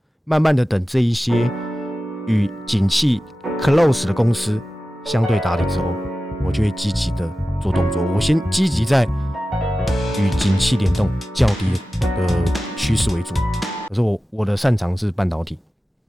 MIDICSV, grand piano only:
0, 0, Header, 1, 2, 480
1, 0, Start_track
1, 0, Key_signature, 2, "minor"
1, 0, Tempo, 535714
1, 1170, Time_signature, 4, 2, 24, 8
1, 12436, End_track
2, 0, Start_track
2, 0, Title_t, "Grand piano"
2, 0, Program_c, 0, 0
2, 1159, Note_on_c, 0, 54, 69
2, 1167, Note_on_c, 0, 59, 60
2, 1174, Note_on_c, 0, 62, 57
2, 1181, Note_on_c, 0, 69, 77
2, 1344, Control_c, 0, 64, 127
2, 3049, Note_off_c, 0, 54, 0
2, 3052, Note_off_c, 0, 59, 0
2, 3056, Note_off_c, 0, 62, 0
2, 3059, Note_off_c, 0, 69, 0
2, 3080, Note_on_c, 0, 54, 72
2, 3088, Note_on_c, 0, 59, 65
2, 3095, Note_on_c, 0, 62, 65
2, 3102, Note_on_c, 0, 69, 71
2, 4507, Note_off_c, 0, 69, 0
2, 4531, Note_on_c, 0, 74, 58
2, 4536, Note_on_c, 0, 69, 50
2, 4682, Note_off_c, 0, 74, 0
2, 4685, Note_off_c, 0, 69, 0
2, 4690, Note_on_c, 0, 78, 73
2, 4696, Note_on_c, 0, 73, 62
2, 4766, Note_off_c, 0, 78, 0
2, 4769, Note_off_c, 0, 73, 0
2, 4771, Note_on_c, 0, 76, 73
2, 4776, Note_on_c, 0, 71, 61
2, 4923, Note_off_c, 0, 76, 0
2, 4925, Note_off_c, 0, 71, 0
2, 4930, Note_on_c, 0, 74, 56
2, 4936, Note_on_c, 0, 69, 45
2, 4969, Note_off_c, 0, 54, 0
2, 4973, Note_off_c, 0, 59, 0
2, 4976, Note_off_c, 0, 62, 0
2, 5000, Note_on_c, 0, 54, 76
2, 5007, Note_on_c, 0, 61, 65
2, 5014, Note_on_c, 0, 64, 59
2, 5020, Control_c, 0, 64, 0
2, 5021, Note_on_c, 0, 70, 73
2, 5158, Note_off_c, 0, 74, 0
2, 5161, Note_off_c, 0, 69, 0
2, 5162, Control_c, 0, 64, 127
2, 6889, Note_off_c, 0, 54, 0
2, 6893, Note_off_c, 0, 61, 0
2, 6896, Note_off_c, 0, 64, 0
2, 6900, Note_off_c, 0, 70, 0
2, 6920, Note_on_c, 0, 54, 72
2, 6927, Note_on_c, 0, 61, 60
2, 6934, Note_on_c, 0, 64, 67
2, 6941, Note_on_c, 0, 73, 80
2, 8347, Note_off_c, 0, 73, 0
2, 8370, Note_on_c, 0, 82, 57
2, 8375, Note_on_c, 0, 76, 51
2, 8522, Note_off_c, 0, 82, 0
2, 8525, Note_off_c, 0, 76, 0
2, 8529, Note_on_c, 0, 78, 67
2, 8535, Note_on_c, 0, 73, 56
2, 8605, Note_off_c, 0, 78, 0
2, 8608, Note_off_c, 0, 73, 0
2, 8609, Note_on_c, 0, 76, 71
2, 8615, Note_on_c, 0, 70, 61
2, 8762, Note_off_c, 0, 76, 0
2, 8765, Note_off_c, 0, 70, 0
2, 8770, Note_on_c, 0, 73, 63
2, 8775, Note_on_c, 0, 66, 50
2, 8809, Note_off_c, 0, 54, 0
2, 8813, Note_off_c, 0, 61, 0
2, 8816, Note_off_c, 0, 64, 0
2, 8838, Note_on_c, 0, 54, 65
2, 8845, Note_on_c, 0, 59, 64
2, 8852, Note_on_c, 0, 62, 66
2, 8859, Note_on_c, 0, 69, 77
2, 8861, Control_c, 0, 64, 0
2, 8998, Note_off_c, 0, 73, 0
2, 9001, Note_off_c, 0, 66, 0
2, 9045, Control_c, 0, 64, 127
2, 10728, Note_off_c, 0, 54, 0
2, 10732, Note_off_c, 0, 59, 0
2, 10735, Note_off_c, 0, 62, 0
2, 10739, Note_off_c, 0, 69, 0
2, 10761, Note_on_c, 0, 54, 77
2, 10767, Note_on_c, 0, 59, 61
2, 10774, Note_on_c, 0, 62, 64
2, 10782, Note_on_c, 0, 66, 77
2, 11970, Note_on_c, 0, 83, 71
2, 12193, Note_off_c, 0, 83, 0
2, 12208, Note_on_c, 0, 81, 64
2, 12432, Note_off_c, 0, 81, 0
2, 12436, Note_off_c, 0, 54, 0
2, 12436, Note_off_c, 0, 59, 0
2, 12436, Note_off_c, 0, 62, 0
2, 12436, Note_off_c, 0, 66, 0
2, 12436, End_track
0, 0, End_of_file